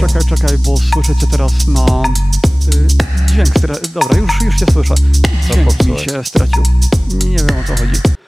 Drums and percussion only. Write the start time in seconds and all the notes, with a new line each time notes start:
0.09 open hi-hat, shaker
0.20 shaker
0.36 open hi-hat, shaker
0.48 shaker
0.64 open hi-hat, shaker
0.76 shaker
0.92 open hi-hat, low woodblock, shaker
1.04 shaker
1.20 open hi-hat, shaker
1.32 shaker
1.48 open hi-hat, shaker
1.60 shaker
1.76 open hi-hat, shaker
1.88 kick, shaker
2.04 low woodblock, shaker
2.15 open hi-hat
2.33 shaker
2.44 kick, shaker
2.61 shaker
2.72 open hi-hat
2.89 shaker
3.00 finger snap, kick, shaker
3.17 shaker
3.28 open hi-hat
3.46 shaker
3.56 kick, shaker
3.74 shaker
3.84 open hi-hat
4.01 low woodblock, shaker
4.12 kick, shaker
4.29 low woodblock, shaker
4.40 open hi-hat
4.58 shaker
4.68 kick, shaker
4.86 shaker
4.96 open hi-hat
5.14 shaker
5.24 finger snap, kick, shaker
5.42 shaker
5.52 open hi-hat
5.70 shaker
5.80 kick, shaker
5.98 shaker
6.08 open hi-hat
6.26 shaker
6.36 kick, shaker
6.53 low woodblock, shaker
6.65 open hi-hat
6.82 shaker
6.92 kick, shaker
7.10 shaker
7.21 open hi-hat
7.38 shaker
7.49 finger snap, kick, shaker
7.66 shaker
7.77 open hi-hat
7.94 shaker
8.05 kick, shaker